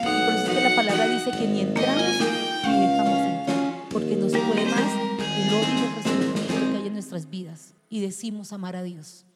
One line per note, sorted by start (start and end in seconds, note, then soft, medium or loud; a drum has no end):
0.03 0.87 B1 medium
0.03 0.45 D#4 loud
0.03 0.44 F#5 loud
0.03 kick loud
0.03 ride medium
0.46 0.66 B3 medium
0.46 0.67 D#4 medium
0.46 0.88 D#4 medium
0.46 0.67 F#4 medium
0.46 0.87 F#5 loud
0.46 ride soft
0.89 1.09 B3 medium
0.89 1.09 D#4 medium
0.89 1.30 D#4 medium
0.89 1.10 F#4 medium
0.89 1.31 F#5 medium
0.89 snare medium
0.89 ride medium
1.33 2.17 G#1 loud
1.33 kick medium
1.33 ride medium
1.75 1.96 A#3 medium
1.75 1.97 A#3 medium
1.75 1.96 D#4 medium
1.75 1.97 G#4 medium
1.75 2.01 D#5 loud
1.75 ride soft
1.97 2.19 F4 medium
1.97 2.22 G#5 loud
2.19 2.39 A#3 medium
2.19 2.40 D#4 medium
2.19 2.63 D#4 medium
2.19 2.40 G#4 medium
2.19 2.67 G5 loud
2.19 snare medium
2.19 ride soft
2.63 3.46 C#2 medium
2.63 3.49 C#4 medium
2.63 3.49 F5 loud
2.63 kick loud
2.63 ride medium
3.06 3.25 C#4 medium
3.06 3.26 F4 medium
3.06 3.26 G#4 medium
3.06 ride soft
3.47 3.67 C#4 medium
3.47 3.68 F4 medium
3.47 3.68 G#4 medium
3.47 snare medium
3.47 ride medium
3.91 4.74 D#2 loud
3.91 kick loud
3.91 ride medium
4.33 4.54 G3 medium
4.33 4.53 A#3 medium
4.33 4.53 D#4 medium
4.33 4.53 G4 medium
4.33 4.58 A#4 loud
4.33 ride medium
4.57 4.67 C4 loud
4.57 4.66 D#5 loud
4.66 4.76 G#3 medium
4.66 4.79 C5 loud
4.76 5.20 G3 medium
4.76 4.95 A#3 medium
4.76 4.96 D#4 medium
4.76 4.96 G4 medium
4.76 5.19 A#4 loud
4.76 snare medium
4.76 ride medium
5.18 5.75 G#1 medium
5.18 6.02 D#3 medium
5.18 6.02 G#4 loud
5.18 kick loud
5.18 snare medium
5.48 snare medium
5.61 5.82 C4 medium
5.61 5.82 D#4 medium
5.61 5.82 G#4 medium
5.61 snare medium
5.76 snare medium
6.05 6.25 A#1 medium
6.05 6.25 C4 medium
6.05 6.25 D#4 medium
6.05 6.26 G#4 medium
6.05 snare medium
6.20 snare medium
6.27 6.47 G#1 medium
6.35 snare medium
6.49 6.70 G#1 medium
6.49 6.70 C4 medium
6.49 6.70 D#4 medium
6.49 6.70 G#4 medium
6.49 kick medium
6.49 snare medium
6.49 crash medium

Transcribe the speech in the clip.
Y por eso es que la palabra dice que ni entramos ni dejamos entrar, porque nos puede más el odio y el resentimiento que hay en nuestras vidas y decimos amar a Dios.